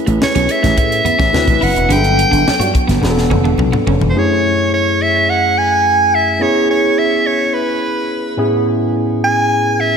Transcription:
Already playing: tine electric piano C#4 E4 G#4 B4
0.06 slap bass A1, clean electric guitar A3, closed hi-hat
0.22 soprano saxophone C#5, snare, high conga
0.35 slap bass B1, clean electric guitar C#4, closed hi-hat
0.49 soprano saxophone E5, muted clean electric guitar stroke, closed hi-hat
0.63 slap bass A1, clean electric guitar A3, snare, closed hi-hat, low conga
0.77 slap bass A2, soprano saxophone E5, muted clean electric guitar stroke, kick, closed hi-hat, muted conga
0.92 closed hi-hat
1.05 clean electric guitar B3, closed hi-hat, low conga
1.19 slap bass A1, clean electric guitar C#4, kick, snare, closed hi-hat
1.33 slap bass D2, tine electric piano C4 E4 F#4 B4, snare, high conga
1.48 slap bass A1, kick, closed hi-hat, high conga
1.61 slap bass F#1, clean electric guitar E4, soprano saxophone F#5, open hi-hat
1.76 slap bass E1, closed hi-hat
1.89 slap bass G1, tine electric piano F#3 B3 D4 G#4, clean electric guitar D4, closed hi-hat, muted conga
1.93 soprano saxophone G5
1.97 tine electric piano A4
2.04 closed hi-hat
2.18 muted clean electric guitar stroke, closed hi-hat
2.31 slap bass G1, clean electric guitar D4, closed hi-hat
2.46 muted slap bass stroke, snare, high conga
2.60 slap bass G2, clean electric guitar F#4, closed hi-hat
2.74 muted clean electric guitar stroke, kick, closed hi-hat
2.88 slap bass G1, clean electric guitar B3, snare, closed hi-hat, low conga
3.01 slap bass E1, tine electric piano B3 D4 F#4 G#4, muted clean electric guitar stroke, snare, muted conga
3.10 tine electric piano A4
3.18 snare
3.30 slap bass E1, clean electric guitar C#4, high tom, low conga
3.44 clean electric guitar D4, high tom
3.58 slap bass B1, muted clean electric guitar stroke, mid tom, high conga
3.72 clean electric guitar B3, mid tom, high conga
3.87 slap bass F#1, clean electric guitar C#4, floor tom
4.01 slap bass E1, floor tom
4.10 soprano saxophone C5
4.14 tine electric piano F#2 A3 C#4 E4 G#4
4.19 soprano saxophone C#5
4.74 soprano saxophone C#5
5.02 soprano saxophone E5
5.29 soprano saxophone F#5
5.58 soprano saxophone G#5
6.15 soprano saxophone E5
6.39 tine electric piano B3 C#4 E4 G#4, soprano saxophone C#5
6.71 soprano saxophone C#5
6.99 soprano saxophone E5
7.27 soprano saxophone C#5
7.54 soprano saxophone B4
8.37 tine electric piano A2 B3 C#4 E4 G#4
9.24 soprano saxophone G#5
9.80 soprano saxophone E5

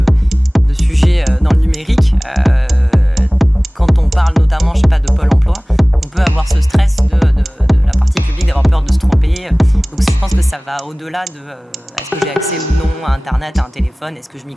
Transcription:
0.08 kick
0.22 analog synth bass C2
0.31 analog synth bass C2, closed hi-hat
0.46 closed hi-hat
0.55 kick
0.79 analog synth bass A#1, closed hi-hat
0.93 analog synth bass C2
1.03 kick
1.27 analog synth bass C2, closed hi-hat
1.41 analog synth bass C2
1.50 kick
1.65 analog synth bass C2
1.74 closed hi-hat
1.88 analog synth bass A#1
1.98 kick
2.12 analog synth bass C2
2.22 closed hi-hat
2.36 analog synth bass C2, closed hi-hat
2.46 kick
2.69 analog synth bass C2, closed hi-hat
2.93 kick
3.17 analog synth bass C2, closed hi-hat
3.31 analog synth bass C2
3.41 kick
3.55 analog synth bass C2
3.65 closed hi-hat
3.79 analog synth bass A#1
3.88 kick
4.03 analog synth bass C2
4.12 analog synth bass C2, closed hi-hat
4.27 closed hi-hat
4.36 kick
4.60 analog synth bass A#1, closed hi-hat
4.74 analog synth bass C2
4.84 kick
5.07 analog synth bass C2, closed hi-hat
5.22 analog synth bass C2
5.31 kick
5.45 analog synth bass C2
5.55 closed hi-hat
5.69 analog synth bass A#1
5.79 kick
5.93 analog synth bass C2
6.03 closed hi-hat
6.17 analog synth bass C2, closed hi-hat
6.27 finger snap, kick
6.50 analog synth bass C2, closed hi-hat
6.74 kick
6.98 analog synth bass C2, closed hi-hat
7.12 analog synth bass C2
7.22 kick
7.36 analog synth bass C2
7.46 closed hi-hat
7.60 analog synth bass A#1
7.69 kick
7.84 analog synth bass C2
7.93 analog synth bass C2, closed hi-hat
8.07 closed hi-hat
8.17 finger snap, kick
8.41 analog synth bass A#1, closed hi-hat
8.55 analog synth bass C2
8.65 kick
8.89 analog synth bass C2, closed hi-hat
9.03 analog synth bass C2
9.12 kick
9.26 analog synth bass C2
9.36 closed hi-hat
9.50 analog synth bass A#1
9.60 kick
9.74 analog synth bass C2
9.84 closed hi-hat
9.98 analog synth bass C2, closed hi-hat
10.08 finger snap, kick
10.31 analog synth bass C2, closed hi-hat
10.79 closed hi-hat
11.27 closed hi-hat
11.74 closed hi-hat
11.88 closed hi-hat
11.98 finger snap
12.12 cross-stick
12.22 cross-stick, closed hi-hat
12.36 cross-stick
12.46 crash
12.60 cabasa
12.69 analog synth bass C2
12.84 analog synth bass C2
13.07 analog synth bass C2
13.31 analog synth bass A#1
13.55 analog synth bass C2, cabasa
13.79 analog synth bass C2

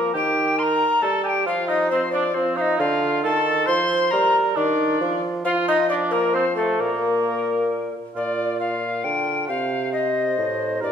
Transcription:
Already playing: bassoon F3, cor anglais A#3, recorder A#4
0.14 bassoon D#3, cor anglais G4, recorder G5
0.58 cor anglais A#4, recorder C6
0.63 recorder A#5
1.02 bassoon G3, cor anglais A4, recorder A5
1.24 cor anglais G4, recorder G#5
1.29 recorder G5
1.46 bassoon F3, cor anglais F4, recorder F5
1.68 cor anglais D#4, recorder D#5
1.91 cor anglais C4, recorder C5
2.12 cor anglais D4, recorder D5
2.34 bassoon F3, cor anglais C4, recorder C5
2.57 cor anglais D#4, recorder F5
2.61 recorder D#5
2.79 bassoon D3, cor anglais F4, recorder F5
3.24 bassoon D#3, cor anglais A4, recorder A5
3.67 bassoon F3, cor anglais C5, recorder C6
4.11 bassoon G3, cor anglais A#4, recorder A#5
4.56 bassoon D#3, cor anglais D4, recorder D5
5.01 bassoon F3
5.45 bassoon F3, cor anglais F4, recorder F5
5.68 cor anglais D#4, recorder D#5
5.89 cor anglais D4, recorder D5
6.11 cor anglais A#3, recorder A#4
6.34 cor anglais C4, recorder C5
6.56 cor anglais A3, recorder A4
6.80 bassoon A#2, cor anglais A#3, recorder A#4
8.15 bassoon A#2, cor anglais F4, recorder D5
8.60 cor anglais F4, recorder F5
9.04 bassoon D3, recorder G5
9.48 bassoon C3, cor anglais C5, recorder F5
9.93 cor anglais C5, recorder D#5
10.38 bassoon A2
10.81 bassoon G2, cor anglais A#4, recorder D5

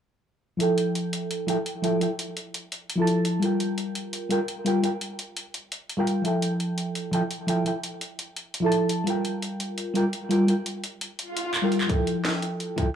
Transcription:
0.57 fm electric piano F3 E4, closed hi-hat
0.61 fm electric piano A4 G5
0.78 closed hi-hat
0.95 closed hi-hat
1.13 closed hi-hat
1.31 closed hi-hat
1.47 fm electric piano F3 E4 A4 G5, closed hi-hat
1.66 closed hi-hat
1.82 fm electric piano F3 E4 A4 G5, closed hi-hat
2.00 fm electric piano F3 E4 A4 G5, closed hi-hat
2.19 closed hi-hat
2.37 closed hi-hat
2.54 closed hi-hat
2.72 closed hi-hat
2.90 closed hi-hat
2.96 fm electric piano F3 E4
3.00 fm electric piano A4 A5
3.07 closed hi-hat
3.25 closed hi-hat
3.39 fm electric piano G3 F4, closed hi-hat
3.43 fm electric piano A#4 G5
3.60 closed hi-hat
3.78 closed hi-hat
3.95 closed hi-hat
4.13 closed hi-hat
4.29 fm electric piano G3 F4 A#4 G5, closed hi-hat
4.48 closed hi-hat
4.65 fm electric piano G3 F4 A#4 G5, closed hi-hat
4.82 fm electric piano G3 F4 A#4 G5, closed hi-hat
5.01 closed hi-hat
5.19 closed hi-hat
5.37 closed hi-hat
5.54 closed hi-hat
5.72 closed hi-hat
5.89 closed hi-hat
5.97 fm electric piano G3 F4 A#4 G5
6.07 closed hi-hat
6.22 fm electric piano F3 E4, closed hi-hat
6.26 fm electric piano A4 G5
6.42 closed hi-hat
6.60 closed hi-hat
6.78 closed hi-hat
6.95 closed hi-hat
7.11 fm electric piano F3 E4 A4 G5, closed hi-hat
7.31 closed hi-hat
7.47 fm electric piano F3 E4 A4 G5, closed hi-hat
7.64 fm electric piano F3 E4 A4 G5, closed hi-hat
7.84 closed hi-hat
8.01 closed hi-hat
8.19 closed hi-hat
8.36 closed hi-hat
8.54 closed hi-hat
8.60 fm electric piano F3 E4
8.64 fm electric piano A4 A5
8.72 closed hi-hat
8.89 closed hi-hat
9.04 fm electric piano G3 F4, closed hi-hat
9.08 fm electric piano A#4 G5
9.25 closed hi-hat
9.42 closed hi-hat
9.60 closed hi-hat
9.78 closed hi-hat
9.94 fm electric piano G3 F4 A#4 G5, closed hi-hat
10.13 closed hi-hat
10.29 fm electric piano G3 F4 A#4 G5, closed hi-hat
10.47 fm electric piano G3 F4 A#4 G5, closed hi-hat
10.66 closed hi-hat
10.84 closed hi-hat
11.01 closed hi-hat
11.19 closed hi-hat, swell
11.37 closed hi-hat
11.54 clap, closed hi-hat
11.62 fm electric piano G3 F4 A#4 G5
11.72 closed hi-hat
11.81 clap
11.87 fm electric piano F3 E4, kick, closed hi-hat
11.91 fm electric piano A4 G5
12.07 closed hi-hat
12.25 snare, closed hi-hat
12.42 closed hi-hat
12.60 closed hi-hat
12.76 fm electric piano F3 E4 A4 G5, kick, closed hi-hat

